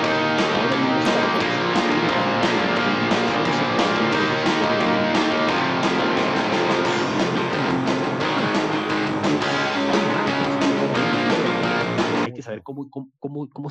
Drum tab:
CC |x-x-x-x-|x-x-x-x-|x-x-x-x-|x-x-x-x-|
HH |--------|--------|--------|--------|
SD |--o---o-|--o---o-|--o---o-|--o---o-|
BD |o--oo--o|o--oo--o|o--oo--o|o--oo--o|

CC |x-x-----|x-------|-------x|--------|
HH |--------|-ooooooo|ooooooo-|-ooooooo|
SD |--o-oooo|--o---o-|--o---o-|--o---o-|
BD |o--oo---|o---oo--|o---oo-o|----oo--|

CC |--------|
HH |ooooooo-|
SD |--o---oo|
BD |o---oo--|